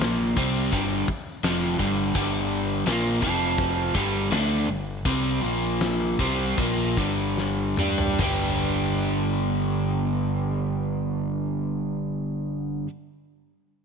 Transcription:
Already playing: A#1 A#2 F3 A#3
0.01 snare, open hi-hat
0.37 C2 C3 G3 C4, kick, open hi-hat
0.72 G1 G2 D3 G3, kick, open hi-hat
1.08 muted fingered electric bass stroke, muted overdriven electric guitar stroke, kick, open hi-hat
1.43 F1 F2 C3 F3, snare, open hi-hat
1.79 G1 G2 D3 G3, kick, open hi-hat
2.15 G1 G2 D3 G3, kick, open hi-hat
2.51 open hi-hat
2.86 A#1 A#2 F3 A#3, snare, open hi-hat
3.22 F1 F2 C3 F3, kick, open hi-hat
3.58 kick, open hi-hat
3.94 G1 G2 D3 G3, kick, open hi-hat
4.30 D2 D3 A3 D4, snare, open hi-hat
4.68 G1 G2 D3, open hi-hat
5.05 C2 C3 G3 C4, kick, open hi-hat
5.43 A#1 A#2 F3 A#3, open hi-hat
5.80 snare, open hi-hat
6.19 C2 C3 G3 C4, kick, open hi-hat
6.58 A#1 A#2 F3 A#3, kick, open hi-hat
6.97 G1 G2 D3 G3, kick, open hi-hat
7.37 snare
7.77 G2 G3 D4 G4, mid tom
7.98 floor tom
8.19 G1 G2 D3 G3 B3 D4, kick, floor tom
8.23 G4

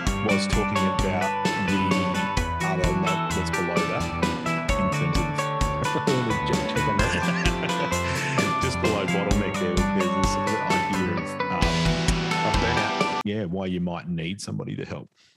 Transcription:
Already playing: G3
0.06 G2 C#5, kick, closed hi-hat
0.29 G3 F#4 D5, snare, closed hi-hat
0.53 G3 D4, kick, closed hi-hat
0.76 D3 F#4 C#5, snare, closed hi-hat
0.99 G2, kick, closed hi-hat
1.21 D4 B4, closed hi-hat
1.45 D3 A4, snare, closed hi-hat
1.68 G2 B3 B4, snare, closed hi-hat
1.80 G2
1.91 G2 C#5, snare, closed hi-hat
2.14 G3 A4 B4, snare, closed hi-hat
2.37 E2 B4, kick, closed hi-hat
2.60 E3 F#4, closed hi-hat
2.84 E3 D4, kick, closed hi-hat
3.06 E3 F#4 A4, closed hi-hat
3.30 E2 B4, closed hi-hat
3.53 D4 G4, closed hi-hat
3.76 B2 A4 D5, snare, closed hi-hat
4.00 E2 G3, snare, closed hi-hat
4.12 E2
4.23 E2 B4, snare, closed hi-hat
4.46 E3 E4 E5, snare, closed hi-hat
4.68 D2 C#5, kick, closed hi-hat
4.91 D3 F#4 D5, closed hi-hat
5.15 D3 D4, kick, closed hi-hat
5.38 D3 G4 C#5, closed hi-hat
5.61 D2, kick, closed hi-hat
5.84 D4 B4, snare, closed hi-hat
6.07 A2 F#4 A4, snare, closed hi-hat
6.30 D2 B3 B4, closed hi-hat
6.42 D2
6.53 D2 C#5, snare, closed hi-hat
6.76 D2 F#4 B4, snare, closed hi-hat
6.99 F2 F3 G3 A3 C5, kick, closed hi-hat
7.03 D4
7.22 F3 D4 G4, snare, closed hi-hat
7.45 F3 A3, kick, snare, closed hi-hat
7.69 F3 D4 B4, snare, closed hi-hat
7.80 E4
7.92 F2 C5, closed hi-hat
8.15 A3 A4, snare, closed hi-hat
8.37 C3 D4 D5, snare, closed hi-hat
8.62 F2 G3, closed hi-hat
8.74 F2
8.84 F2 C5, snare, closed hi-hat
9.08 F3 E4 F5, closed hi-hat
9.31 G2 C#5, kick, closed hi-hat
9.54 G3 F#4 D5, closed hi-hat
9.77 G3 D4, kick, closed hi-hat
10.00 D3 F#4 C#5, closed hi-hat
10.23 G2, kick, snare, closed hi-hat
10.47 D4 B4, snare, closed hi-hat
10.70 D3 A4, snare, closed hi-hat
10.93 G2 B3 B4, closed hi-hat
11.06 G2
11.17 G2 C#5
11.39 F#2 B4
11.61 E2 E3 G3 B3 E4 B4, kick, crash
11.85 E3 F#4, kick, ride
12.08 E3 G3, kick, ride
12.31 D4 A4, snare, ride
12.54 E2 E3 G3 B3 E4 B4, kick, ride
12.77 G3 G4, snare, ride
13.01 D4 D5, snare, ride

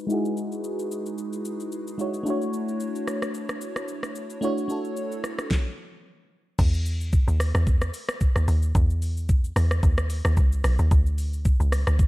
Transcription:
0.07 G#3 D#4 E4, shaker
0.12 F#4 G#4
0.25 shaker
0.37 shaker
0.52 shaker
0.64 shaker
0.79 shaker
0.91 shaker
1.06 shaker
1.18 shaker
1.33 shaker
1.45 shaker
1.60 shaker
1.72 shaker
1.87 shaker
1.98 G#3 D#4 E4 F#4 C#5, shaker
2.14 shaker
2.23 A3 D4 E4, shaker
2.28 F#4 C#5
2.42 shaker
2.53 shaker
2.68 shaker
2.80 shaker
2.96 shaker
3.08 cross-stick, shaker
3.22 cross-stick, shaker
3.34 shaker
3.49 cross-stick, shaker
3.61 shaker
3.76 cross-stick, shaker
3.88 shaker
4.03 cross-stick, shaker
4.15 shaker
4.30 shaker
4.41 A3 D4 E4 F#4 C#5, shaker
4.58 shaker
4.68 A3 D4 E4 F#4 A4, shaker
4.85 shaker
4.97 shaker
5.12 shaker
5.24 cross-stick, shaker
5.39 cross-stick, shaker
5.51 kick, snare
6.59 E2, kick, crash, shaker
6.74 shaker
6.86 open hi-hat, shaker
7.01 shaker
7.13 kick, shaker
7.28 D#2, shaker
7.40 cross-stick, open hi-hat, shaker
7.55 E2, cross-stick, shaker
7.67 kick, shaker
7.81 cross-stick, shaker
7.94 open hi-hat, shaker
8.09 cross-stick, shaker
8.21 kick, shaker
8.36 D#2, cross-stick, shaker
8.48 D#2, open hi-hat, shaker
8.62 shaker
8.75 E2, kick, shaker
8.90 shaker
9.02 open hi-hat, shaker
9.17 shaker
9.29 kick, shaker
9.44 shaker
9.56 E2, cross-stick, open hi-hat, shaker
9.71 cross-stick, shaker
9.83 D#2, kick, shaker
9.98 cross-stick, shaker
10.10 open hi-hat, shaker
10.25 D#2, cross-stick, shaker
10.37 C#2, kick, shaker
10.52 shaker
10.64 B1, cross-stick, open hi-hat, shaker
10.79 D#2, shaker
10.91 D2, kick, shaker
11.06 shaker
11.18 open hi-hat, shaker
11.33 shaker
11.45 kick, shaker
11.60 C#2, shaker
11.72 cross-stick, open hi-hat, shaker
11.87 D2, cross-stick, shaker
11.99 kick, shaker

